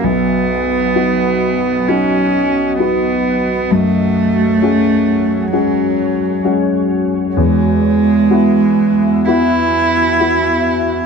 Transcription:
X:1
M:4/4
L:1/8
Q:1/4=65
K:E
V:1 name="Ambient pad"
[F,Fd]8 | [FGc]8 | [B,Fe]8 |]
V:2 name="Grand piano"
B,,,2 [B,DF]2 [B,DF]2 [B,DF]2 | F,,2 [CFG]2 [G,CF]2 [G,CF]2 | E,,2 [B,EF]2 [B,EF]2 [B,EF]2 |]
V:3 name="Cello"
B,4 C2 B,2 | A,4 F,2 z2 | G,4 E4 |]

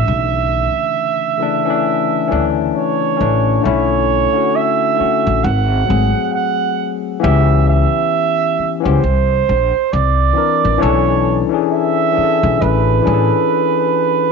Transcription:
X:1
M:4/4
L:1/16
Q:"Swing 16ths" 1/4=67
K:Bdor
V:1 name="Flugelhorn"
e12 c4 | c4 e4 f4 f3 z | e2 e4- e =c4- c d4 | c3 z e4 B8 |]
V:2 name="Tine electric piano"
z6 [C,E,A,D] [E,A,CD]2 z [E,A,CD]3 z [E,A,CD]2 | [D,A,CE]2 z [D,A,CF]2 z [D,A,CF]2 z2 [F,A,^B,G]4- [F,A,B,G] z | [E,B,C=G]6 z [E,B,CG] z6 [E,=CD_B]2 | [E,CDA]2 z [E,CDG]2 z [E,CDGA]3 z [E,CDGA]4- [E,CDGA] z |]
V:3 name="Upright bass" clef=bass
B,,,3 z6 z D,,2 z2 A,,,2 | B,,,3 z4 A,,, G,,,2 G,,, z4 z | C,,3 z4 C,, =C,,2 _B,,, z C,,2 z A,,, | B,,,3 z4 B,,, A,,,2 A,,, z4 z |]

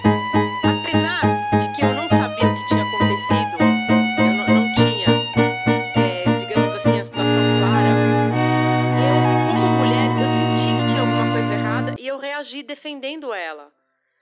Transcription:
X:1
M:4/4
L:1/8
Q:1/4=101
K:G#dor
V:1 name="Violin"
b2 a2 g2 e d | [K:Bbphr] c'3 a ^f4 | b2 g2 f2 e =d | b2 a2 ^f2 =b a |
c'2 b4- b z |]
V:2 name="Violin"
G G G G G G G G | [K:Bbphr] c c c c =c c c c | B B B B B B B B | A2 A2 ^F2 F2 |
G2 G2 F3 z |]
V:3 name="Viola"
D D D D D D D D | [K:Bbphr] E E E E E E E E | =D D D D D D D D | =D2 D2 ^D2 D2 |
E2 E2 =D3 z |]
V:4 name="Cello" clef=bass
G,, G,, G,, G,, G,, G,, G,, G,, | [K:Bbphr] A,, A,, A,, A,, =A,, A,, A,, A,, | B,, B,, B,, B,, B,, B,, B,, B,, | B,,4 =B,,4 |
B,,6- B,, z |]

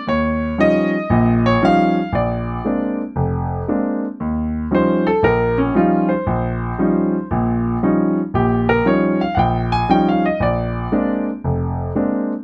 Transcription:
X:1
M:4/4
L:1/8
Q:"Swing" 1/4=116
K:Eb
V:1 name="Grand piano"
_d2 e3 d f2 | d3 z4 z | z2 c =A B _D F c- | c4 z4 |
G B _d f [_g=g] a (3g f e | d3 z4 z |]
V:2 name="Grand piano" clef=bass
E,,2 [F,G,_DE] z [B,,,B,,]2 [F,G,DE] z | B,,,2 [A,B,CD] z F,,,2 [A,B,CD] z | E,,2 [F,G,_DE] z B,,,2 [F,G,DE] z | B,,,2 [F,G,_DE] z [B,,,B,,]2 [F,G,DE] z |
[B,,,B,,]2 [F,G,_DE] z B,,,2 [F,G,DE] z | B,,,2 [A,B,CD] z F,,,2 [A,B,CD] z |]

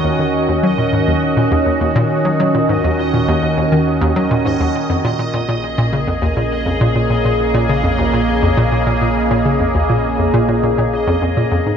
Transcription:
X:1
M:4/4
L:1/16
Q:1/4=102
K:Ebm
V:1 name="Synth texture"
e16- | e16- | e16- | e16- |
e16 |]
V:2 name="Ambient pad"
[E,DG]16- | [E,DG]16 | [D,B,A]16- | [D,B,A]16- |
[D,B,A]16 |]
V:3 name="Synth arpeggio sound" clef=bass
E,, E, z E,, G, B,, A,, E,, z B,, E,, E,, E,, B,, z G, | G, B,, A,, E,, z B,, E,, E,, E,, E, z E,, G, B,, A,, E,, | z F,, B,, B,, B,, B,, z B,, D, F,, E,, B,, z F,, B,, B,, | B,, B,, z B,, D, F,, E,, B,, z F,, B,, B,, B,, B,, z B,, |
D, F,, E,, B,, z F,, B,, B,, B,, B,, z F,, F,, B,, F,, A,, |]
V:4 name="Analog synth bass" clef=bass
E,,16 | E,,16 | B,,,16- | B,,,16- |
B,,,16 |]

